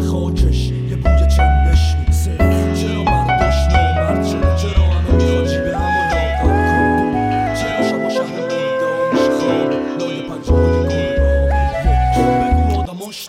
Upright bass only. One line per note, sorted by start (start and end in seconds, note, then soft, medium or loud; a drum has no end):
0.00 0.35 E2 loud
0.38 1.02 B1 medium
1.05 1.69 C#2 medium
1.73 2.05 D#2 loud
2.07 2.39 D#2 medium
2.40 3.04 E2 medium
3.08 3.40 B1 medium
3.41 3.73 C#2 loud
3.75 4.39 E2 medium
4.43 4.75 E2 medium
4.76 5.08 D#2 loud
5.10 5.63 E2 medium
5.66 muted upright bass stroke soft
5.78 6.09 D#2 medium
6.12 6.43 C#2 medium
6.45 6.97 E2 medium
7.00 muted upright bass stroke soft
7.13 7.65 G#1 medium
7.68 muted upright bass stroke soft
10.49 11.02 E2 medium
11.05 muted upright bass stroke soft
11.17 11.69 C#2 medium
11.72 muted upright bass stroke soft
11.84 12.37 B1 medium
12.39 muted upright bass stroke soft
12.51 12.85 D#2 medium